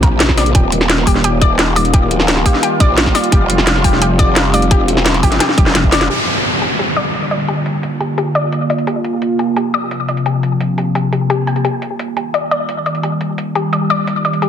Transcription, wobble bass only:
0.00 0.53 A#1 loud
0.55 1.06 D#1 loud
1.07 2.04 D#1 loud
2.04 2.31 D1 loud
2.31 2.44 C#1 loud
2.80 3.14 A#1 loud
3.32 3.83 F1 loud
3.84 4.81 F1 loud
4.81 5.08 E1 loud
5.08 5.22 D#1 loud
5.23 5.39 G1 loud
5.58 6.08 F1 loud

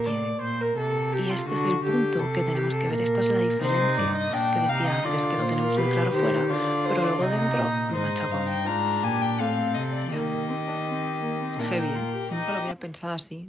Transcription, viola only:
0.06 0.41 D5 medium
0.41 0.62 C5 medium
0.60 0.77 A#4 medium
0.77 1.14 A4 medium
1.12 1.31 G4 medium
1.30 1.47 F4 medium
1.48 1.83 F#4 medium
1.83 2.20 G4 medium
2.19 2.56 A4 medium
2.55 2.71 G4 medium
2.72 2.91 A4 medium
2.90 3.61 A#4 medium
3.62 4.32 D#4 medium
4.33 4.68 D4 medium
4.69 5.05 D#4 medium
5.04 5.78 F4 medium
5.77 6.12 G4 medium
6.13 6.51 G4 medium
6.49 7.23 F4 medium
7.21 7.94 D#4 medium
7.94 8.69 D#4 medium
8.68 9.42 D4 medium
9.40 10.12 C4 medium
10.12 10.48 A#3 medium
10.49 10.56 C4 soft
10.67 10.75 D4 medium
10.86 11.22 C4 medium
11.22 11.29 A#3 medium
11.41 11.61 C4 medium
11.59 11.79 D4 medium
11.77 11.96 D#4 medium
11.95 12.13 F4 medium
12.14 12.32 G4 medium
12.32 12.66 D#4 medium

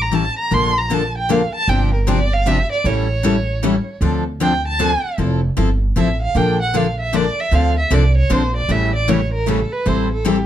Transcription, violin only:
0.01 0.16 A#5 medium
0.15 0.38 A5 medium
0.39 0.56 A#5 loud
0.54 0.79 C6 loud
0.78 0.95 A#5 loud
0.93 1.16 A5 medium
1.18 1.33 G5 medium
1.31 1.55 F5 medium
1.55 1.71 A5 loud
1.69 1.93 G5 loud
1.94 2.10 A#4 medium
2.08 2.35 D5 loud
2.34 2.49 F5 loud
2.47 2.71 E5 loud
2.72 2.88 D5 loud
2.87 4.02 C#5 medium
4.43 4.64 G5 loud
4.68 5.09 A5 loud
5.98 6.20 E5 medium
6.22 6.38 F5 medium
6.37 6.61 G5 medium
6.62 6.78 F#5 medium
6.76 7.00 F5 medium
7.00 7.17 E5 medium
7.16 7.42 D5 medium
7.40 7.56 E5 loud
7.55 7.78 F5 loud
7.79 7.96 E5 medium
7.94 8.17 D5 medium
8.18 8.33 C#5 medium
8.32 8.56 C5 medium
8.57 8.73 D5 medium
8.72 8.95 E5 medium
8.95 9.11 D5 medium
9.09 9.33 C#5 medium
9.34 9.50 A#4 medium
9.49 9.74 A4 medium
9.73 9.89 B4 medium
9.87 10.11 C5 medium
10.12 10.29 A4 medium
10.28 10.45 G4 medium

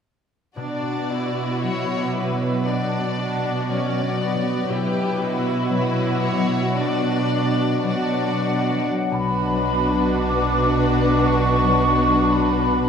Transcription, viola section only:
0.56 1.07 D4 soft
1.10 2.67 E4 soft
2.67 3.18 D4 soft
3.19 3.68 D4 soft
3.69 4.19 C#4 soft
4.20 4.70 B3 soft
4.70 6.75 E4 soft
6.76 7.85 D4 soft
7.86 8.88 D4 soft
9.12 12.88 D4 soft

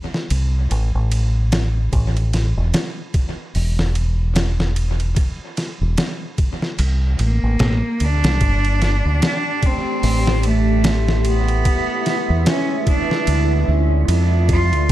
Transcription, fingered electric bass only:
0.31 0.67 C2 medium
0.71 0.92 A1 medium
0.95 1.89 A1 medium
1.93 2.52 A1 medium
2.57 2.72 E1 loud
3.55 5.14 E1 medium
5.81 5.96 E1 medium
6.79 7.16 C2 medium
7.19 7.40 A1 medium
7.43 7.59 A1 medium
7.60 7.81 A1 medium
8.01 8.22 D2 medium
8.24 8.39 C2 medium
8.41 9.01 G1 medium
9.05 9.20 D2 medium
10.04 11.62 A1 loud
12.30 12.45 E2 loud
13.28 13.64 D2 medium
13.68 14.05 D2 medium
14.08 14.73 F2 loud
14.73 14.88 D2 medium

